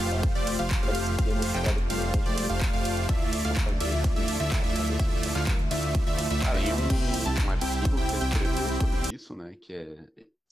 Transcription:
Already playing: A3 F4 G4 C5
0.00 F1 A3 F4 G4 C5 F5
0.11 closed hi-hat
0.23 kick, closed hi-hat, ride
0.35 F1 A3 F4 G4 C5 D5, closed hi-hat
0.47 open hi-hat, ride
0.59 F1 A3 F4 G4 C5 F5
0.71 kick, clap, closed hi-hat, ride
0.83 F1 A3 F4 G4 C5 F5, closed hi-hat
0.95 open hi-hat, ride
1.07 closed hi-hat
1.19 F4 G4 C5 D5 F5, kick, closed hi-hat, ride
1.30 closed hi-hat
1.42 open hi-hat, ride
1.54 F1 A3 F4 G4 C5 G5, clap, closed hi-hat
1.66 kick, clap, closed hi-hat, ride
1.78 closed hi-hat
1.90 F1 A3 F4 G4 C5 F5, open hi-hat, ride
2.02 closed hi-hat
2.14 kick, closed hi-hat, ride
2.26 F1 A3 F4 G4 C5 D5, closed hi-hat
2.38 open hi-hat, ride
2.49 F1 A3 F4 G4 C5 F5, closed hi-hat
2.61 kick, clap, closed hi-hat, ride
2.73 F1 A3 F4 G4 C5 F5, closed hi-hat
2.85 open hi-hat, ride
2.97 closed hi-hat
3.09 D2 F3 A3 E4 F4 D5 E5, kick, closed hi-hat, ride
3.33 open hi-hat, ride
3.45 D2 A3 E4 F4 D5 F5, closed hi-hat
3.57 kick, clap, closed hi-hat, ride
3.69 closed hi-hat
3.80 D2 A3 E4 F4 D5 E5, open hi-hat, ride
3.92 closed hi-hat
4.04 kick, closed hi-hat, ride
4.16 D2 A3 E4 F4 D5 E5, closed hi-hat
4.28 open hi-hat, ride
4.40 D2 A3 E4 F4 D5 E5, closed hi-hat
4.52 kick, clap, closed hi-hat, ride
4.64 D2 A3 E4 F4 D5 E5, closed hi-hat
4.76 open hi-hat, ride
4.88 closed hi-hat
4.99 A3 E4 F4 D5 E5, kick, closed hi-hat, ride
5.11 closed hi-hat
5.23 open hi-hat, ride
5.35 D2 A3 E4 F4 D5 F5, clap, closed hi-hat
5.47 kick, clap, closed hi-hat, ride
5.59 closed hi-hat
5.71 D2 A3 E4 F4 D5 E5, open hi-hat, ride
5.83 closed hi-hat
5.95 kick, closed hi-hat, ride, swell
6.07 D2 A3 E4 F4 D5 E5, closed hi-hat
6.19 open hi-hat, ride
6.30 D2 A3 E4 F4 D5 E5, closed hi-hat
6.42 kick, clap, closed hi-hat, ride
6.54 D2 A3 E4 F4 D5 E5, closed hi-hat
6.66 open hi-hat, ride
6.78 closed hi-hat
6.90 G3 C4 E4 G4 C5 E5 G5, kick, closed hi-hat, crash, ride
7.14 open hi-hat, ride
7.26 C2 C4 E4 G4 E5 A5, closed hi-hat
7.38 kick, clap, closed hi-hat, ride
7.50 closed hi-hat
7.61 C2 C4 E4 G4 E5 G5, open hi-hat, ride
7.73 closed hi-hat
7.85 kick, closed hi-hat, ride
7.97 C2 C4 E4 G4 E5 G5, closed hi-hat
8.09 open hi-hat, ride
8.21 C2 C4 E4 G4 E5 G5, closed hi-hat
8.33 kick, clap, closed hi-hat, ride
8.45 C2 C4 E4 G4 E5 G5, closed hi-hat
8.57 open hi-hat, ride
8.69 closed hi-hat
8.80 C4 E4 G4 E5 G5, kick, closed hi-hat, ride
8.92 closed hi-hat
9.04 open hi-hat, ride

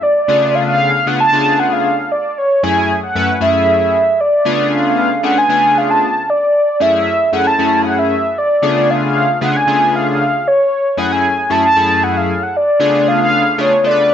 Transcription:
0.03 D5
0.28 C#3 A3 B3 D4 F4 G#4
0.55 F5
0.68 F5
1.06 C#3 A3 B3 D4 F4 G#4 F#5
1.20 A5
1.32 C#3 A3 B3 D4 F4 G#4
1.59 F#5
1.73 F5
2.12 D5
2.38 C#5
2.63 F#2 A3 C#4 E4 G#4 G#5
3.03 F#5
3.15 F#2 A3 C#4 E4 B4
3.40 F#2 A3 C#4 E4 G#4 E5
4.21 D5
4.45 C#3 A3 B3 D4 F4 G#4
4.73 F5
4.86 F5
5.23 C#3 A3 B3 D4 F4 G#4 F#5
5.38 G#5
5.49 C#3 A3 B3 D4 F4 G#4
5.78 F5
5.90 A5
6.30 D5
6.80 F#2 A3 C#4 E4 G#4 E5
6.95 E5
7.32 F#2 A3 C#4 E4 G#4 F#5
7.47 A5
7.59 F#2 A3 C#4 E4 G#4
7.82 F5 F#5
7.99 E5
8.38 D5
8.62 C#3 A3 B3 D4 F4 G#4
8.90 F5
9.04 F5
9.41 C#3 A3 B3 D4 F4 G#4 F#5
9.57 G#5
9.67 C#3 A3 B3 D4 F4 G#4
9.96 F5
10.08 F5
10.48 C#5
10.97 F#2 A3 C#4 E4 G#4 F#5
11.12 G#5
11.50 F#2 A3 C#4 E4 G#4 A5
11.65 A5
11.76 F#2 A3 C#4 E4 G#4
12.04 F#5
12.17 F5
12.43 F#5
12.57 D5
12.80 C#3 A3 B3 D4 F4 G#4
13.08 F5
13.22 F5
13.58 C#3 A3 B3 D4 F4 G#4 C#5
13.84 C#3 A3 B3 D4 F4 A4 D5
13.91 B4

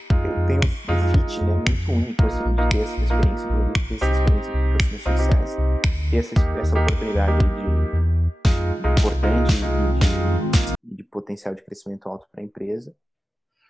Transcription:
0.10 F2 G#3 D#4 F4, kick
0.36 F2
0.62 finger snap, kick
0.88 F2 G#3 D#4 F4
1.01 G#3 D#4 F4
1.14 kick
1.41 F2
1.67 F2, finger snap, kick
2.19 A#1 A#3 D#4 F4, kick
2.45 A#1
2.58 A#3 D#4 F4
2.71 finger snap, kick
2.97 A#1
3.10 A#3 D#4 F4
3.23 kick
3.49 A#1
3.75 A#1, finger snap, kick
4.01 C2 C4 D#4 G4
4.27 kick
4.53 C2
4.80 finger snap, kick
5.05 C2 C4 D#4 F4
5.18 C4 D#4 G4
5.32 kick
5.58 C2
5.84 D2, finger snap, kick
6.36 D#2 A#3 D#4 G4, kick
6.62 D#2
6.75 A#3 D#4 G4
6.88 finger snap, kick
7.14 D#2
7.27 A#3 D#4 G4
7.40 kick
7.66 D#2
7.93 E2
8.45 F2 D#3 G#3 C4 D#4 F4, kick, snare
8.84 C2 G#3 D#4 F4
8.97 kick, snare
9.10 C2
9.23 G#3 D#4 F4
9.49 kick, snare
9.62 G#3 D#4 F4
10.01 F2 G#3 D#4 F4, kick, snare
10.53 A#1 A#3 D#4 F4, kick, snare, shaker
10.67 shaker

